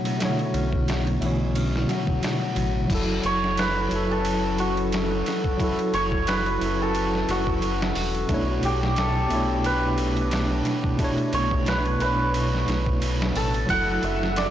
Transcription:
Already playing: tine electric piano B2 A3 E4 C#5, harp C#3 F#3 F#4, ambient pad A3 B3
0.05 ride
0.18 tine electric piano B2 D3 A3, harp F#4, ride
0.22 tine electric piano E4 C#5, snare
0.39 ride
0.53 analog synth bass B1, harp C#4, ride
0.73 kick
0.87 harp F#3, snare, ride
1.07 ride
1.19 analog synth bass B1, tine electric piano B2 D3 A3, harp E3, ride
1.24 tine electric piano E4 C#5
1.55 harp C#4, ride
1.76 snare
1.88 harp F#3, snare, ride
2.07 kick
2.22 harp F#3, snare, ride
2.56 analog synth bass A1, harp F#3, ride
2.87 analog synth bass F#1, tine electric piano F#3 E4, ambient pad F#3 C#4 E4 A4, kick, crash, ride
2.95 tine electric piano A4
3.23 analog synth bass F#1, hammered dulcimer C#5, ride
3.44 snare
3.57 hammered dulcimer B4, snare, ride
3.89 analog synth bass F#1, tine electric piano F#3 E4, ride
3.96 tine electric piano A4
4.11 hammered dulcimer A4
4.25 ride
4.58 hammered dulcimer F#4, ride
4.77 ride
4.92 snare, ride
5.26 snare, ride
5.44 kick
5.57 tine electric piano F#3 E4, kick, ride
5.64 tine electric piano A4
5.79 ride
5.93 analog synth bass F#1, hammered dulcimer C#5, ride
6.12 kick
6.27 hammered dulcimer B4, snare, ride
6.46 ride
6.58 analog synth bass F#1, tine electric piano F#3 E4, ride
6.66 tine electric piano A4
6.82 hammered dulcimer A4
6.95 ride
7.15 snare
7.28 analog synth bass F#1, hammered dulcimer F#4, snare, ride
7.47 kick
7.62 ride
7.82 snare
7.95 analog synth bass E1, open hi-hat
8.14 ride
8.27 analog synth bass B1, tine electric piano B2 A3 D4, ambient pad A3 B3 D4, kick, ride
8.32 tine electric piano E4 C#5
8.63 analog synth bass B1, hammered dulcimer G4, ride
8.83 snare
8.96 hammered dulcimer A4, snare, ride
9.28 analog synth bass B1, tine electric piano B2 A3 D4, ride
9.34 tine electric piano E4 C#5
9.64 hammered dulcimer B4, ride
9.98 ride
10.17 ride
10.31 snare, ride
10.65 snare, ride
10.84 kick
10.97 tine electric piano B2 A3 D4, kick, ride
11.02 tine electric piano E4 C#5
11.18 ride
11.33 analog synth bass B1, hammered dulcimer C#5, ride
11.51 kick
11.66 hammered dulcimer B4, snare, ride
11.85 ride
11.98 analog synth bass B1, tine electric piano B2 A3 D4, hammered dulcimer B4, ride
12.03 tine electric piano E4 C#5
12.34 ride
12.55 snare
12.68 analog synth bass B1, snare, ride
12.86 kick
13.02 ride
13.22 snare
13.36 analog synth bass A1, hammered dulcimer A4, open hi-hat
13.54 ride
13.66 analog synth bass F#1, ambient pad C#3 F#3 E4 A4, tine electric piano F#3 E4, synth texture F#3 F#4, hammered dulcimer F#5, kick, ride
13.74 tine electric piano A4
14.03 analog synth bass F#1, hammered dulcimer E5, ride
14.23 snare
14.36 hammered dulcimer D5, snare, ride

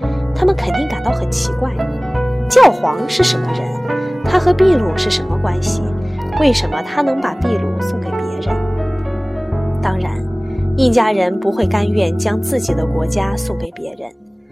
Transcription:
0.00 fingered electric bass B1, tonewheel organ D3 A3 B4, upright piano D3 A3 C#4
0.70 upright piano F5
0.74 upright piano F#5
1.08 fingered electric bass B1, upright piano E5
1.44 upright piano B4
1.77 upright piano D3 A3 C#4 E5
2.14 fingered electric bass B1, upright piano B4
2.50 upright piano B4
2.86 upright piano A4
3.19 fingered electric bass B2, upright piano F#4
3.85 upright piano D4 A#4
3.90 upright piano B4
4.24 fingered electric bass F#1, tonewheel organ F#3 E4 C#5, upright piano A3 E4 F#4 G#4 A4
4.59 tonewheel organ F#3 E4 F#4, upright piano A3 F#4
4.96 upright piano F#4
5.30 fingered electric bass F#1
5.66 upright piano G#3 A3 E4
6.32 fingered electric bass F#1, upright piano G#5
6.37 upright piano A5
6.72 upright piano F#5
7.07 upright piano E5
7.40 fingered electric bass F#2, upright piano C#5
7.79 upright piano B4
8.12 upright piano A4
8.46 fingered electric bass F#1, upright piano A3 E4 G#4 A4, tonewheel organ A3 E4 F#4
9.52 fingered electric bass F#1, upright piano A3 E4 G#4
10.58 fingered electric bass F#1
11.63 fingered electric bass F#2
12.68 fingered electric bass B1, upright piano D3 A3 C#4, tonewheel organ A3 B4

